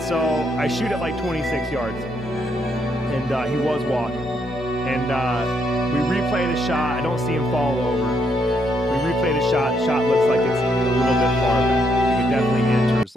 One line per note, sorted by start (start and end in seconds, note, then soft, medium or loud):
0.00 4.39 B1 soft
0.00 4.39 B2 soft
0.00 1.74 B3 soft
0.00 1.77 E4 soft
0.00 1.74 G4 soft
0.00 1.79 B4 soft
0.00 1.74 E5 soft
0.00 1.78 G5 soft
1.44 3.39 B6 soft
1.77 4.39 A3 soft
1.77 4.39 F#4 soft
1.77 7.08 F#4 soft
1.77 7.07 D5 soft
1.77 4.39 D5 soft
1.77 7.08 F#5 soft
4.43 9.70 B1 soft
4.43 9.70 B2 soft
4.43 9.70 B3 soft
4.43 7.04 F#4 soft
4.43 7.04 D5 soft
6.76 8.71 A6 soft
7.07 9.74 A4 medium
7.07 10.37 A4 medium
7.07 9.74 C#5 medium
7.07 9.74 C#5 soft
7.07 12.41 E5 medium
9.73 13.03 B1 medium
9.73 13.03 B2 medium
9.73 12.37 B3 medium
9.73 12.41 G4 medium
9.73 12.41 B4 medium
9.73 12.36 E5 soft
10.39 12.41 G4 medium
10.39 12.36 F#6 soft
12.40 13.03 A3 soft
12.40 13.03 F#4 soft
12.40 13.03 A4 medium
12.40 13.03 D5 soft